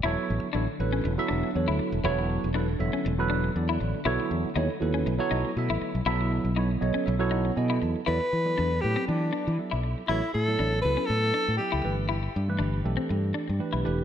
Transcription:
0.03 fretless electric bass E1, ambient pad D3 F#3 A3 D4, tine electric piano F#3 B3 E4 A4 C#5, clean electric guitar E4
0.30 fretless electric bass A1
0.43 muted fretless electric bass stroke
0.53 fretless electric bass A1, tine electric piano F#3 B3 E4 A4 C#5, clean electric guitar D4
0.68 tine electric piano A4 D5
0.79 fretless electric bass A1, tine electric piano F#3 B3 E4 A4 B4
0.93 clean electric guitar C#4
1.05 fretless electric bass E1
1.18 tine electric piano F#3 B3 E4 A4 E5
1.28 fretless electric bass E1, clean electric guitar D4
1.55 fretless electric bass E2, tine electric piano F#3 B3 E4 A4 C#5
1.68 fretless electric bass D2, clean electric guitar E4
1.79 muted fretless electric bass stroke
1.92 fretless electric bass E1
2.04 fretless electric bass E1, tine electric piano F#3 B3 E4 A4 C#5, clean electric guitar E4
2.44 fretless electric bass E1
2.54 tine electric piano F#3 B3 E4 A4 B4, clean electric guitar D4
2.68 tine electric piano A4 E5
2.79 fretless electric bass E1, tine electric piano F#3 B3 E4 A4 E5
2.93 clean electric guitar C#4, muted fretless electric bass stroke
3.06 fretless electric bass E1
3.19 tine electric piano F#3 B3 E4 A4 B4
3.30 clean electric guitar D4
3.55 fretless electric bass E2, tine electric piano F#3 B3 E4 A4 D5
3.69 clean electric guitar E4
3.81 fretless electric bass A1
4.04 fretless electric bass B1, ambient pad F#3 E4, tine electric piano F#3 B3 E4 A4 C#5, clean electric guitar E4
4.31 fretless electric bass E2
4.44 muted fretless electric bass stroke
4.56 fretless electric bass D#2, tine electric piano F#3 B3 E4 A4 C#5, clean electric guitar D#4
4.69 tine electric piano A4 D#5
4.80 fretless electric bass D#2, tine electric piano F#3 B3 E4 A4 B4
4.94 clean electric guitar C#4
5.07 fretless electric bass B1
5.18 tine electric piano F#3 B3 E4 A4 C#5
5.31 fretless electric bass B1, clean electric guitar D#4
5.57 fretless electric bass B2, tine electric piano F#3 B3 E4 A4 E5
5.70 fretless electric bass A1, clean electric guitar E4
5.82 muted fretless electric bass stroke
5.95 fretless electric bass B1
6.05 fretless electric bass B1, tine electric piano F#3 B3 E4 A4 E5, ambient pad B3, clean electric guitar E4
6.45 fretless electric bass B1
6.56 tine electric piano F#3 B3 E4 A4 C#5, clean electric guitar D#4
6.71 tine electric piano A4 E5
6.80 fretless electric bass B1, tine electric piano F#3 B3 E4 A4 C#5 D#5
6.94 clean electric guitar C#4, muted fretless electric bass stroke
7.06 fretless electric bass B1, tine electric piano E5
7.19 tine electric piano F#3 B3 E4 A4 C#5
7.31 clean electric guitar D#4, tine electric piano F#5
7.56 fretless electric bass B2, tine electric piano F#3 B3 E4 A4 D#5 G#5
7.70 clean electric guitar E4
7.82 fretless electric bass E2, tine electric piano A5
8.06 fretless electric bass E2, tine electric piano F#3 B3 E4 A4 D5, clean electric guitar E4, alto saxophone B4
8.33 fretless electric bass E3
8.45 tine electric piano F#3 B3 E4 A4 D5
8.58 fretless electric bass E2, clean electric guitar D4
8.81 fretless electric bass A2, tine electric piano F#3 B3 E4 A4 B4, alto saxophone G4
8.96 clean electric guitar C4
9.07 fretless electric bass E3, alto saxophone D4
9.33 clean electric guitar D4
9.47 fretless electric bass E3
9.58 tine electric piano F#3 B3 E4 A4 E5
9.71 fretless electric bass B1, clean electric guitar E4
10.08 fretless electric bass A1, tine electric piano F#3 B3 E4 A4 C#5, alto saxophone E4, clean electric guitar E4
10.22 tine electric piano A4 B4
10.34 fretless electric bass A2, alto saxophone A4
10.47 tine electric piano F#3 B3 E4 A4 C#5
10.59 fretless electric bass A1, clean electric guitar D4
10.82 fretless electric bass C#2, tine electric piano F#3 B3 E4 A4 B4, alto saxophone B4
10.97 clean electric guitar C#4
11.06 fretless electric bass A2, alto saxophone A4
11.34 clean electric guitar D4
11.48 fretless electric bass A2
11.57 tine electric piano F#3 B3 E4 A4 E5, alto saxophone G4
11.72 fretless electric bass C#2, clean electric guitar E4
11.83 fretless electric bass G1, tine electric piano E3 A3 D4 G4 B4
12.09 clean electric guitar E4
12.36 fretless electric bass G2
12.48 tine electric piano E3 A3 D4 G4 B4
12.59 fretless electric bass G1, clean electric guitar D4
12.84 fretless electric bass B1, tine electric piano E3 A3 D4 G4 A4
12.97 clean electric guitar C4
13.10 fretless electric bass G2
13.34 clean electric guitar D4
13.49 fretless electric bass G2
13.59 tine electric piano E3 A3 D4 G4 B4
13.73 fretless electric bass B1, clean electric guitar E4
13.84 fretless electric bass E1, tine electric piano E3 A3 D4 G4 B4

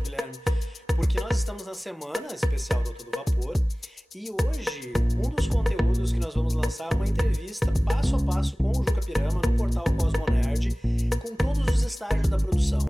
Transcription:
0.05 shaker
0.19 cross-stick, shaker
0.33 shaker
0.47 kick, cross-stick, shaker
0.61 shaker
0.75 shaker
0.89 kick, cross-stick, shaker
1.03 kick, shaker
1.18 cross-stick, shaker
1.30 kick, cross-stick
1.46 shaker
1.59 shaker
1.73 shaker
2.01 shaker
2.15 cross-stick, shaker
2.29 shaker
2.43 kick, cross-stick, shaker
2.58 shaker
2.71 kick, cross-stick, shaker
2.85 shaker
2.99 shaker
3.13 cross-stick, shaker
3.27 kick, shaker
3.42 shaker
3.55 kick, shaker
3.70 shaker
3.83 shaker
3.97 shaker
4.11 shaker
4.26 shaker
4.39 kick, cross-stick, shaker
4.53 shaker
4.67 cross-stick, shaker
4.82 shaker
4.95 fingered electric bass A#1, kick, cross-stick, shaker
5.10 shaker
5.24 shaker
5.38 fingered electric bass G#1, kick, cross-stick, shaker
5.51 kick, shaker
5.66 cross-stick, shaker
5.79 fingered electric bass A#1, kick, cross-stick
5.95 shaker
6.07 shaker
6.22 shaker
6.35 fingered electric bass A#1
6.50 shaker
6.63 cross-stick, shaker
6.78 shaker
6.91 fingered electric bass G#1, kick, cross-stick, shaker
7.06 shaker
7.19 kick, cross-stick, shaker
7.34 shaker
7.48 shaker
7.62 fingered electric bass G#1, kick, cross-stick, shaker
7.75 kick, shaker
7.90 cross-stick, shaker
8.03 fingered electric bass C#2, kick
8.19 shaker
8.31 shaker
8.46 shaker
8.59 fingered electric bass C2
8.74 shaker
8.87 kick, cross-stick, shaker
9.02 shaker
9.15 fingered electric bass G#1, cross-stick, shaker
9.30 shaker
9.43 fingered electric bass A#1, kick, cross-stick, shaker
9.58 shaker
9.72 shaker
9.86 fingered electric bass G#1, kick, cross-stick, shaker
10.00 kick, shaker
10.14 cross-stick, shaker
10.27 fingered electric bass A#1, kick, cross-stick
10.43 shaker
10.56 shaker
10.70 shaker
10.84 fingered electric bass A#1
10.99 shaker
11.12 cross-stick, shaker
11.26 shaker
11.40 fingered electric bass G#1, kick, cross-stick, shaker
11.55 shaker
11.68 kick, cross-stick, shaker
11.83 shaker
11.96 shaker
12.11 fingered electric bass G#1, cross-stick, shaker
12.24 kick, shaker
12.39 shaker
12.52 fingered electric bass C#2, kick, shaker
12.67 shaker
12.80 shaker

